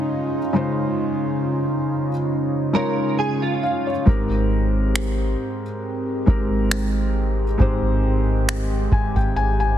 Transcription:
Already playing: felt piano C#3 G#3 D#4 F4 D#5, analog synth pad C#3 C#4 D#4 F4
0.53 felt piano C#3 G#3 D#4 F4 C5
2.73 felt piano C#3 G#3 D#4 F4 C#5, clean electric guitar A#4
3.19 clean electric guitar G#4, felt piano G#5
3.42 clean electric guitar F4
3.63 felt piano F5
3.87 felt piano C#5
4.05 808-style bass G#1, felt piano G#2 G#3 C4 G4 A#4, analog synth pad G#3 C4 G4, kick
4.96 finger snap
6.26 808-style bass G#1, felt piano G#2 G#3 C4 G4 A#4, kick
6.71 finger snap
7.58 808-style bass G#1, felt piano G#2 G#3 C4 G4 C5, kick
8.49 finger snap
8.92 808-style bass G#1, felt piano G#5, kick
9.16 808-style bass G#1, felt piano G5, kick
9.36 felt piano G#5
9.60 felt piano G#5

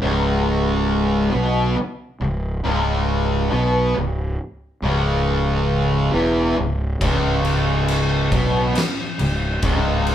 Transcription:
0.01 fingered electric bass C#1, distorted electric guitar C#2 C#3
1.31 fingered electric bass B1, distorted electric guitar B2 B3
1.77 muted distorted electric guitar stroke, muted fingered electric bass stroke
2.20 fingered electric bass C#1, distorted electric guitar C#2
2.64 fingered electric bass C#1, distorted electric guitar C#2 C#3
3.51 fingered electric bass B1, distorted electric guitar B2 B3
3.95 fingered electric bass C#1, distorted electric guitar C#2
4.82 fingered electric bass C#1, distorted electric guitar C#2 C#3
6.12 fingered electric bass E1, distorted electric guitar E2 E3
6.58 fingered electric bass C#1, distorted electric guitar C#2
7.01 fingered electric bass C#1, distorted electric guitar C#2 C#3, kick, crash
7.45 crash
7.88 crash
8.32 fingered electric bass B1, distorted electric guitar B2 B3, kick, crash
8.75 muted distorted electric guitar stroke, muted fingered electric bass stroke, snare, crash
9.19 fingered electric bass C#1, distorted electric guitar C#2, crash
9.62 fingered electric bass C#1, distorted electric guitar C#2 C#3, kick, crash
10.07 crash

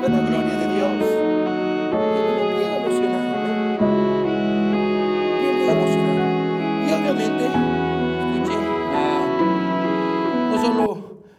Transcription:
0.06 felt piano D#2, harmonium F#3 F#4 D#5, viola A3, cello D#4, violin F#4
0.54 viola G#3
0.99 viola F#3, violin D#4, felt piano A4
1.46 violin F#4
1.92 viola F#3, felt piano A3 F#4 C#5 D#5, cello G#4, violin A4
2.38 violin G#4
2.86 viola B3, violin F#4, cello F#4
3.33 viola A3, cello G#4
3.79 felt piano C#2 D#5, harmonium E3 G#3 C#5, viola G#3, violin E4, cello F#4
4.27 cello E4, violin F#4
4.73 viola D#4, cello F#4, violin G#4
5.68 felt piano E3 G#3 C#5 E5, viola C#4
6.17 felt piano F#5
6.59 viola C#4, cello E4, violin G#4
7.06 cello D#4, violin F#4
7.54 felt piano E2 G#5, harmonium F#3 B4, viola B3, cello C#4
7.58 harmonium E4
8.01 cello B3, viola B3
8.47 violin E4, viola E4, cello G#4
8.94 viola C#4, cello F#4, felt piano A5
9.39 felt piano F#3 E4 B4 B5, cello E4
9.85 cello G#4
10.32 cello B3, viola B3
10.57 felt piano A5
10.79 felt piano G#5

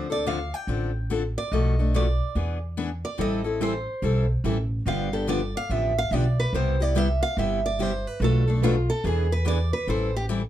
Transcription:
Already playing: upright bass D2, steel-string acoustic guitar C5
0.10 steel-string acoustic guitar C4 D4 A4 D5
0.26 steel-string acoustic guitar D3 F3 C4 D4 A4 F5
0.54 steel-string acoustic guitar G5
0.67 upright bass A1, steel-string acoustic guitar D3 F3 C4 D4 A4
1.10 steel-string acoustic guitar D3 F3 C4 D4 A4
1.38 steel-string acoustic guitar D5
1.52 upright bass B1, steel-string acoustic guitar B2 F3 A3 D4 A4 D#5
1.79 steel-string acoustic guitar A3 D4 A4
1.94 steel-string acoustic guitar B2 F3 A3 D4 A4 D5
2.35 upright bass E2, steel-string acoustic guitar E3 B3 D4 G#4
2.77 steel-string acoustic guitar E3 B3 D4 G#4
3.05 steel-string acoustic guitar D5
3.18 upright bass A1, steel-string acoustic guitar E3 G3 C4 E4 A4 D#5
3.44 steel-string acoustic guitar C4 E4 A4
3.61 steel-string acoustic guitar E3 G3 C4 E4 A4 C5
4.02 upright bass B1, steel-string acoustic guitar E3 G3 C4 E4 A4
4.44 upright bass A1, steel-string acoustic guitar E3 G3 C4 E4 A4
4.86 upright bass G1, steel-string acoustic guitar D3 F3 B3 D4 G4 F5
5.13 steel-string acoustic guitar B3 D4 G4 A4
5.27 steel-string acoustic guitar D3 F3 B3 D4 G4 D5
5.57 steel-string acoustic guitar F5
5.69 upright bass A1, steel-string acoustic guitar D3 F3 B3 D4 G4 E5
5.98 steel-string acoustic guitar F5
6.11 upright bass B1, steel-string acoustic guitar D3 F3 B3 D4 G4 D5
6.40 steel-string acoustic guitar B4
6.53 upright bass C2, steel-string acoustic guitar C3 G3 B3 E4 G4 C5
6.80 steel-string acoustic guitar B3 E4 G4 D5
6.95 steel-string acoustic guitar C3 G3 B3 E4 G4 E5
7.23 steel-string acoustic guitar F5
7.37 upright bass G1, steel-string acoustic guitar C3 G3 B3 E4 G4 E5
7.66 steel-string acoustic guitar D5
7.79 steel-string acoustic guitar C3 G3 B3 E4 G4 C5
8.07 steel-string acoustic guitar B4
8.20 upright bass B1, steel-string acoustic guitar B2 F3 A3 D4 A4 B4
8.24 steel-string acoustic guitar A4
8.48 steel-string acoustic guitar A3 D4 A4
8.63 steel-string acoustic guitar B2 F3 A3 D4 F4 A4 B4
8.90 steel-string acoustic guitar A4
9.04 upright bass E2, steel-string acoustic guitar E3 B3 D4 G#4 B4
9.32 steel-string acoustic guitar B4
9.45 steel-string acoustic guitar E3 B3 D4 G#4 B4 D5
9.73 steel-string acoustic guitar B4
9.87 upright bass A1, steel-string acoustic guitar E3 G3 C4 E4 A4 C5
10.16 steel-string acoustic guitar G4
10.29 steel-string acoustic guitar E3 G3 C4 E4 A4

